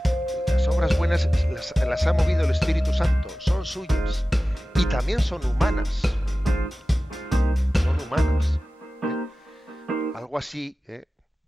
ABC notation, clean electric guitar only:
X:1
M:4/4
L:1/8
Q:"Swing 16ths" 1/4=70
K:Cm
V:1 name="Clean electric guitar"
z [B,EGc] z [B,EGc] z [B,EGc] z [B,EGc] | z [A,EFc] z [A,EFc] z [A,EFc] z [A,EFc] | z [B,EGc] z [B,EGc] z [B,EGc] z [B,EGc] |]